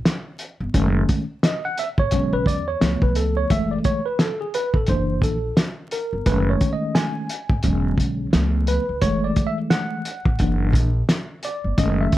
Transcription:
0.05 snare, closed hi-hat
0.39 closed hi-hat
0.60 G1
0.74 F#1 D#3 G#3 A3 C#4, kick, closed hi-hat
1.09 kick, closed hi-hat
1.43 D#5, snare, closed hi-hat
1.65 F#5
1.78 E5, closed hi-hat
1.98 G#1 C#5, kick
2.11 E1 D3 F#3 G#3 C#4, kick, closed hi-hat
2.33 B1 B4
2.46 E2 D5, kick, closed hi-hat
2.68 C#5
2.80 C#2 F3 A3 B3, snare, closed hi-hat
3.02 B1 B4, kick
3.15 C#2 A4, closed hi-hat
3.37 C#5
3.50 F#1 E3 G#3 A3 E5, kick, closed hi-hat
3.71 D5
3.84 C#5, kick, closed hi-hat
4.06 B4
4.19 A4, snare, closed hi-hat
4.41 G#4
4.54 B4, closed hi-hat
4.74 A1 A4, kick
4.86 F#1 E3 A#3 D4 C5, kick, closed hi-hat
5.22 A#1 A4, kick, closed hi-hat
5.57 snare, closed hi-hat
5.91 A#4, closed hi-hat
6.13 G1
6.26 F#1 D#3 G#3 A3 C#4 B4, kick, closed hi-hat
6.50 C#5
6.61 kick, closed hi-hat
6.73 D#5
6.95 G#5, snare, closed hi-hat
7.29 closed hi-hat
7.50 G#1, kick
7.63 E1 D3 F#3 G#3 C#4, kick, closed hi-hat
7.98 B1, kick, closed hi-hat
8.32 C#2 F3 A3 B3, snare, closed hi-hat
8.67 B4, closed hi-hat
8.89 C#2
9.02 F#1 E3 G#3 A3 C#5, kick, closed hi-hat
9.24 D5
9.36 kick, closed hi-hat
9.47 E5
9.70 F#5, snare, closed hi-hat
10.05 closed hi-hat
10.25 A1, kick
10.39 F#1 E3 A#3 D4, kick, closed hi-hat
10.73 A#1, kick, closed hi-hat
11.09 snare, closed hi-hat
11.43 D5, closed hi-hat
11.64 G1
11.77 F#1 D#3 G#3 A3 C#4 D#5, kick, closed hi-hat
12.01 E5
12.12 kick, closed hi-hat

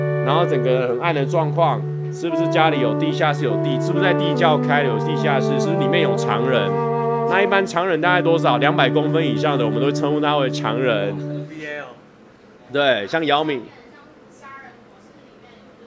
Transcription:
Already playing: D3 F#4 D5
0.09 F#4
0.96 D3
1.39 F#4
2.28 D3 E4 F#4
2.69 D4
3.10 F#4
3.50 E4 A4
3.93 D4
4.34 B3
4.75 A#3 G4
5.19 A3
5.65 G3
6.14 A#3 G4 A#4
7.95 D3 D4 F#4 D5

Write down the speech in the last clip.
然后整个很暗的状况。是不是家里有地下室有地？是不是在地窖开的有地下室？是不是里面有常人？那一般常人大概多少？两百公分以上的，我们都会称呼他为常人。NBL 对，像姚明。